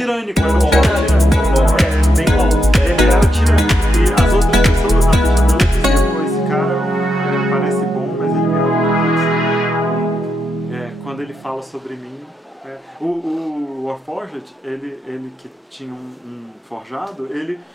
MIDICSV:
0, 0, Header, 1, 5, 480
1, 0, Start_track
1, 0, Key_signature, 4, "major"
1, 0, Tempo, 476190
1, 370, Time_signature, 4, 2, 24, 8
1, 14288, End_track
2, 0, Start_track
2, 0, Title_t, "Synth stab"
2, 0, Program_c, 0, 62
2, 367, Note_on_c, 0, 56, 86
2, 369, Note_on_c, 0, 61, 80
2, 371, Note_on_c, 0, 64, 76
2, 373, Note_on_c, 0, 71, 92
2, 600, Note_off_c, 0, 56, 0
2, 601, Note_off_c, 0, 61, 0
2, 602, Note_off_c, 0, 64, 0
2, 603, Note_off_c, 0, 71, 0
2, 727, Note_on_c, 0, 56, 84
2, 728, Note_on_c, 0, 61, 80
2, 730, Note_on_c, 0, 64, 79
2, 732, Note_on_c, 0, 73, 92
2, 1114, Note_off_c, 0, 56, 0
2, 1115, Note_off_c, 0, 61, 0
2, 1116, Note_off_c, 0, 64, 0
2, 1117, Note_off_c, 0, 73, 0
2, 1327, Note_on_c, 0, 56, 85
2, 1328, Note_on_c, 0, 61, 77
2, 1330, Note_on_c, 0, 64, 79
2, 1332, Note_on_c, 0, 71, 92
2, 1946, Note_off_c, 0, 56, 0
2, 1946, Note_off_c, 0, 61, 0
2, 1947, Note_off_c, 0, 64, 0
2, 1948, Note_off_c, 0, 71, 0
2, 2287, Note_on_c, 0, 56, 86
2, 2289, Note_on_c, 0, 59, 78
2, 2290, Note_on_c, 0, 63, 84
2, 2292, Note_on_c, 0, 71, 93
2, 2751, Note_off_c, 0, 56, 0
2, 2752, Note_off_c, 0, 59, 0
2, 2753, Note_off_c, 0, 63, 0
2, 2754, Note_off_c, 0, 71, 0
2, 3007, Note_on_c, 0, 56, 85
2, 3009, Note_on_c, 0, 59, 82
2, 3010, Note_on_c, 0, 63, 81
2, 3012, Note_on_c, 0, 71, 99
2, 3394, Note_off_c, 0, 56, 0
2, 3395, Note_off_c, 0, 59, 0
2, 3396, Note_off_c, 0, 63, 0
2, 3397, Note_off_c, 0, 71, 0
2, 3608, Note_on_c, 0, 56, 88
2, 3610, Note_on_c, 0, 59, 77
2, 3611, Note_on_c, 0, 63, 77
2, 3613, Note_on_c, 0, 71, 96
2, 3995, Note_off_c, 0, 56, 0
2, 3996, Note_off_c, 0, 59, 0
2, 3996, Note_off_c, 0, 63, 0
2, 3997, Note_off_c, 0, 71, 0
2, 4207, Note_on_c, 0, 56, 89
2, 4208, Note_on_c, 0, 59, 83
2, 4210, Note_on_c, 0, 64, 83
2, 4212, Note_on_c, 0, 71, 97
2, 4440, Note_off_c, 0, 56, 0
2, 4441, Note_off_c, 0, 59, 0
2, 4442, Note_off_c, 0, 64, 0
2, 4442, Note_off_c, 0, 71, 0
2, 4568, Note_on_c, 0, 56, 87
2, 4569, Note_on_c, 0, 59, 80
2, 4571, Note_on_c, 0, 64, 77
2, 4572, Note_on_c, 0, 71, 100
2, 4955, Note_off_c, 0, 56, 0
2, 4955, Note_off_c, 0, 59, 0
2, 4956, Note_off_c, 0, 64, 0
2, 4957, Note_off_c, 0, 71, 0
2, 5166, Note_on_c, 0, 56, 87
2, 5169, Note_on_c, 0, 59, 79
2, 5170, Note_on_c, 0, 64, 80
2, 5172, Note_on_c, 0, 71, 96
2, 5785, Note_off_c, 0, 56, 0
2, 5787, Note_off_c, 0, 59, 0
2, 5787, Note_off_c, 0, 64, 0
2, 5788, Note_off_c, 0, 71, 0
2, 5886, Note_on_c, 0, 56, 93
2, 5888, Note_on_c, 0, 61, 88
2, 5890, Note_on_c, 0, 66, 81
2, 5891, Note_on_c, 0, 73, 106
2, 6080, Note_off_c, 0, 56, 0
2, 6081, Note_off_c, 0, 61, 0
2, 6082, Note_off_c, 0, 66, 0
2, 6083, Note_off_c, 0, 73, 0
2, 14288, End_track
3, 0, Start_track
3, 0, Title_t, "Analog synth pad"
3, 0, Program_c, 1, 89
3, 371, Note_on_c, 1, 49, 88
3, 371, Note_on_c, 1, 56, 80
3, 371, Note_on_c, 1, 59, 80
3, 371, Note_on_c, 1, 64, 97
3, 372, Note_on_c, 1, 52, 82
3, 2271, Note_off_c, 1, 56, 0
3, 2271, Note_off_c, 1, 64, 0
3, 2272, Note_off_c, 1, 49, 0
3, 2272, Note_off_c, 1, 52, 0
3, 2272, Note_off_c, 1, 59, 0
3, 2290, Note_on_c, 1, 56, 78
3, 2291, Note_on_c, 1, 47, 85
3, 2291, Note_on_c, 1, 51, 83
3, 2291, Note_on_c, 1, 63, 81
3, 2291, Note_on_c, 1, 68, 100
3, 4191, Note_off_c, 1, 51, 0
3, 4191, Note_off_c, 1, 63, 0
3, 4211, Note_on_c, 1, 52, 80
3, 4211, Note_on_c, 1, 64, 84
3, 5854, Note_off_c, 1, 47, 0
3, 5874, Note_off_c, 1, 52, 0
3, 5874, Note_off_c, 1, 64, 0
3, 5890, Note_on_c, 1, 49, 80
3, 5890, Note_on_c, 1, 54, 71
3, 5890, Note_on_c, 1, 66, 77
3, 8010, Note_off_c, 1, 56, 0
3, 8010, Note_off_c, 1, 68, 0
3, 8028, Note_off_c, 1, 49, 0
3, 8028, Note_off_c, 1, 54, 0
3, 8029, Note_off_c, 1, 66, 0
3, 8048, Note_on_c, 1, 52, 81
3, 8049, Note_on_c, 1, 47, 87
3, 8049, Note_on_c, 1, 56, 83
3, 8049, Note_on_c, 1, 64, 84
3, 8049, Note_on_c, 1, 68, 101
3, 11962, Note_off_c, 1, 52, 0
3, 11962, Note_off_c, 1, 64, 0
3, 11962, Note_off_c, 1, 68, 0
3, 11963, Note_off_c, 1, 47, 0
3, 11963, Note_off_c, 1, 56, 0
3, 14288, End_track
4, 0, Start_track
4, 0, Title_t, "Sub bass"
4, 0, Program_c, 2, 38
4, 371, Note_on_c, 2, 37, 107
4, 642, Note_off_c, 2, 37, 0
4, 731, Note_on_c, 2, 37, 93
4, 1002, Note_off_c, 2, 37, 0
4, 1091, Note_on_c, 2, 37, 96
4, 1362, Note_off_c, 2, 37, 0
4, 1451, Note_on_c, 2, 32, 88
4, 1722, Note_off_c, 2, 32, 0
4, 1811, Note_on_c, 2, 37, 93
4, 2172, Note_off_c, 2, 37, 0
4, 2291, Note_on_c, 2, 32, 109
4, 2562, Note_off_c, 2, 32, 0
4, 2651, Note_on_c, 2, 32, 87
4, 2922, Note_off_c, 2, 32, 0
4, 3011, Note_on_c, 2, 32, 103
4, 3282, Note_off_c, 2, 32, 0
4, 3371, Note_on_c, 2, 39, 89
4, 3642, Note_off_c, 2, 39, 0
4, 3732, Note_on_c, 2, 32, 93
4, 4093, Note_off_c, 2, 32, 0
4, 4211, Note_on_c, 2, 28, 108
4, 4482, Note_off_c, 2, 28, 0
4, 4571, Note_on_c, 2, 28, 85
4, 4842, Note_off_c, 2, 28, 0
4, 4931, Note_on_c, 2, 28, 101
4, 5202, Note_off_c, 2, 28, 0
4, 5290, Note_on_c, 2, 35, 86
4, 5561, Note_off_c, 2, 35, 0
4, 5651, Note_on_c, 2, 28, 95
4, 5831, Note_off_c, 2, 28, 0
4, 5890, Note_on_c, 2, 30, 97
4, 6071, Note_off_c, 2, 30, 0
4, 14288, End_track
5, 0, Start_track
5, 0, Title_t, "Drums"
5, 371, Note_on_c, 9, 36, 106
5, 371, Note_on_c, 9, 42, 75
5, 371, Note_on_c, 9, 82, 79
5, 471, Note_off_c, 9, 42, 0
5, 471, Note_off_c, 9, 82, 0
5, 472, Note_off_c, 9, 36, 0
5, 492, Note_on_c, 9, 82, 53
5, 593, Note_off_c, 9, 82, 0
5, 611, Note_on_c, 9, 42, 46
5, 611, Note_on_c, 9, 82, 46
5, 712, Note_off_c, 9, 42, 0
5, 712, Note_off_c, 9, 82, 0
5, 731, Note_on_c, 9, 82, 61
5, 832, Note_off_c, 9, 82, 0
5, 847, Note_on_c, 9, 39, 102
5, 849, Note_on_c, 9, 36, 116
5, 852, Note_on_c, 9, 42, 71
5, 852, Note_on_c, 9, 82, 75
5, 948, Note_off_c, 9, 39, 0
5, 950, Note_off_c, 9, 36, 0
5, 952, Note_off_c, 9, 42, 0
5, 952, Note_off_c, 9, 82, 0
5, 969, Note_on_c, 9, 82, 55
5, 1070, Note_off_c, 9, 82, 0
5, 1092, Note_on_c, 9, 42, 50
5, 1092, Note_on_c, 9, 82, 50
5, 1193, Note_off_c, 9, 42, 0
5, 1193, Note_off_c, 9, 82, 0
5, 1212, Note_on_c, 9, 82, 76
5, 1313, Note_off_c, 9, 82, 0
5, 1329, Note_on_c, 9, 36, 111
5, 1331, Note_on_c, 9, 42, 77
5, 1331, Note_on_c, 9, 82, 75
5, 1430, Note_off_c, 9, 36, 0
5, 1431, Note_off_c, 9, 42, 0
5, 1431, Note_off_c, 9, 82, 0
5, 1453, Note_on_c, 9, 82, 46
5, 1554, Note_off_c, 9, 82, 0
5, 1572, Note_on_c, 9, 42, 55
5, 1572, Note_on_c, 9, 82, 54
5, 1673, Note_off_c, 9, 42, 0
5, 1673, Note_off_c, 9, 82, 0
5, 1693, Note_on_c, 9, 82, 80
5, 1794, Note_off_c, 9, 82, 0
5, 1810, Note_on_c, 9, 39, 101
5, 1811, Note_on_c, 9, 36, 102
5, 1811, Note_on_c, 9, 42, 71
5, 1811, Note_on_c, 9, 82, 72
5, 1911, Note_off_c, 9, 39, 0
5, 1912, Note_off_c, 9, 36, 0
5, 1912, Note_off_c, 9, 42, 0
5, 1912, Note_off_c, 9, 82, 0
5, 1928, Note_on_c, 9, 82, 48
5, 2029, Note_off_c, 9, 82, 0
5, 2051, Note_on_c, 9, 42, 49
5, 2051, Note_on_c, 9, 82, 51
5, 2151, Note_off_c, 9, 42, 0
5, 2151, Note_off_c, 9, 82, 0
5, 2172, Note_on_c, 9, 82, 76
5, 2273, Note_off_c, 9, 82, 0
5, 2291, Note_on_c, 9, 36, 108
5, 2291, Note_on_c, 9, 42, 80
5, 2291, Note_on_c, 9, 82, 80
5, 2391, Note_off_c, 9, 42, 0
5, 2391, Note_off_c, 9, 82, 0
5, 2392, Note_off_c, 9, 36, 0
5, 2412, Note_on_c, 9, 82, 53
5, 2513, Note_off_c, 9, 82, 0
5, 2531, Note_on_c, 9, 42, 46
5, 2531, Note_on_c, 9, 82, 46
5, 2632, Note_off_c, 9, 42, 0
5, 2632, Note_off_c, 9, 82, 0
5, 2652, Note_on_c, 9, 82, 62
5, 2752, Note_off_c, 9, 82, 0
5, 2767, Note_on_c, 9, 39, 104
5, 2769, Note_on_c, 9, 36, 120
5, 2772, Note_on_c, 9, 42, 72
5, 2772, Note_on_c, 9, 82, 73
5, 2868, Note_off_c, 9, 39, 0
5, 2870, Note_off_c, 9, 36, 0
5, 2872, Note_off_c, 9, 42, 0
5, 2872, Note_off_c, 9, 82, 0
5, 2889, Note_on_c, 9, 82, 57
5, 2989, Note_off_c, 9, 82, 0
5, 3012, Note_on_c, 9, 42, 52
5, 3012, Note_on_c, 9, 82, 52
5, 3113, Note_off_c, 9, 42, 0
5, 3113, Note_off_c, 9, 82, 0
5, 3132, Note_on_c, 9, 82, 78
5, 3233, Note_off_c, 9, 82, 0
5, 3250, Note_on_c, 9, 36, 105
5, 3251, Note_on_c, 9, 42, 83
5, 3251, Note_on_c, 9, 82, 77
5, 3350, Note_off_c, 9, 36, 0
5, 3352, Note_off_c, 9, 42, 0
5, 3352, Note_off_c, 9, 82, 0
5, 3373, Note_on_c, 9, 82, 47
5, 3474, Note_off_c, 9, 82, 0
5, 3492, Note_on_c, 9, 42, 55
5, 3492, Note_on_c, 9, 82, 52
5, 3593, Note_off_c, 9, 42, 0
5, 3593, Note_off_c, 9, 82, 0
5, 3613, Note_on_c, 9, 82, 80
5, 3714, Note_off_c, 9, 82, 0
5, 3730, Note_on_c, 9, 39, 110
5, 3731, Note_on_c, 9, 42, 69
5, 3731, Note_on_c, 9, 82, 70
5, 3732, Note_on_c, 9, 36, 103
5, 3831, Note_off_c, 9, 39, 0
5, 3832, Note_off_c, 9, 36, 0
5, 3832, Note_off_c, 9, 42, 0
5, 3832, Note_off_c, 9, 82, 0
5, 3849, Note_on_c, 9, 82, 49
5, 3949, Note_off_c, 9, 82, 0
5, 3971, Note_on_c, 9, 42, 50
5, 3971, Note_on_c, 9, 82, 49
5, 4072, Note_off_c, 9, 42, 0
5, 4072, Note_off_c, 9, 82, 0
5, 4093, Note_on_c, 9, 82, 74
5, 4194, Note_off_c, 9, 82, 0
5, 4211, Note_on_c, 9, 36, 108
5, 4211, Note_on_c, 9, 42, 79
5, 4211, Note_on_c, 9, 82, 80
5, 4312, Note_off_c, 9, 36, 0
5, 4312, Note_off_c, 9, 42, 0
5, 4312, Note_off_c, 9, 82, 0
5, 4333, Note_on_c, 9, 82, 54
5, 4434, Note_off_c, 9, 82, 0
5, 4451, Note_on_c, 9, 42, 48
5, 4451, Note_on_c, 9, 82, 46
5, 4552, Note_off_c, 9, 42, 0
5, 4552, Note_off_c, 9, 82, 0
5, 4572, Note_on_c, 9, 82, 63
5, 4673, Note_off_c, 9, 82, 0
5, 4688, Note_on_c, 9, 39, 104
5, 4690, Note_on_c, 9, 36, 110
5, 4692, Note_on_c, 9, 42, 72
5, 4692, Note_on_c, 9, 82, 70
5, 4789, Note_off_c, 9, 39, 0
5, 4790, Note_off_c, 9, 36, 0
5, 4793, Note_off_c, 9, 42, 0
5, 4793, Note_off_c, 9, 82, 0
5, 4809, Note_on_c, 9, 82, 55
5, 4910, Note_off_c, 9, 82, 0
5, 4933, Note_on_c, 9, 42, 52
5, 4933, Note_on_c, 9, 82, 52
5, 5034, Note_off_c, 9, 42, 0
5, 5034, Note_off_c, 9, 82, 0
5, 5053, Note_on_c, 9, 82, 76
5, 5153, Note_off_c, 9, 82, 0
5, 5169, Note_on_c, 9, 36, 110
5, 5171, Note_on_c, 9, 42, 79
5, 5171, Note_on_c, 9, 82, 80
5, 5270, Note_off_c, 9, 36, 0
5, 5272, Note_off_c, 9, 42, 0
5, 5272, Note_off_c, 9, 82, 0
5, 5293, Note_on_c, 9, 82, 48
5, 5394, Note_off_c, 9, 82, 0
5, 5412, Note_on_c, 9, 42, 53
5, 5412, Note_on_c, 9, 82, 55
5, 5513, Note_off_c, 9, 42, 0
5, 5513, Note_off_c, 9, 82, 0
5, 5533, Note_on_c, 9, 82, 82
5, 5634, Note_off_c, 9, 82, 0
5, 5650, Note_on_c, 9, 39, 107
5, 5651, Note_on_c, 9, 36, 103
5, 5651, Note_on_c, 9, 42, 73
5, 5651, Note_on_c, 9, 82, 69
5, 5751, Note_off_c, 9, 39, 0
5, 5752, Note_off_c, 9, 36, 0
5, 5752, Note_off_c, 9, 42, 0
5, 5752, Note_off_c, 9, 82, 0
5, 5769, Note_on_c, 9, 82, 49
5, 5870, Note_off_c, 9, 82, 0
5, 5891, Note_on_c, 9, 42, 50
5, 5891, Note_on_c, 9, 82, 51
5, 5992, Note_off_c, 9, 42, 0
5, 5992, Note_off_c, 9, 82, 0
5, 6013, Note_on_c, 9, 82, 76
5, 6114, Note_off_c, 9, 82, 0
5, 14288, End_track
0, 0, End_of_file